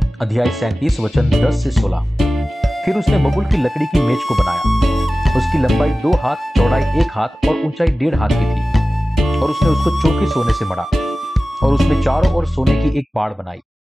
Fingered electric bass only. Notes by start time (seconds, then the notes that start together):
1.15 D2
1.34 A#1
1.77 A1
2.21 D2
3.09 C#2
4.65 A1
4.83 F1
5.27 E1
5.70 A1
6.58 G1
8.14 D2
8.32 A#1
8.75 A1
9.19 D2
9.62 C#2
10.06 D2
11.62 A1
11.81 F1
12.24 E1
12.68 A1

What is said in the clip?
अध्याय सैंतीस, वचन दस से सोलह। फिर उसने बबुल की लकड़ी की मेज को बनाया। उसकी लंबाई दो हाथ, चौड़ाई एक हाथ और ऊंचाई डेढ़ हाथ की थी। और उसने उसको चोखे सोने से मड़ा और उसमें चारों ओर सोने की एक पाड़ बनाई।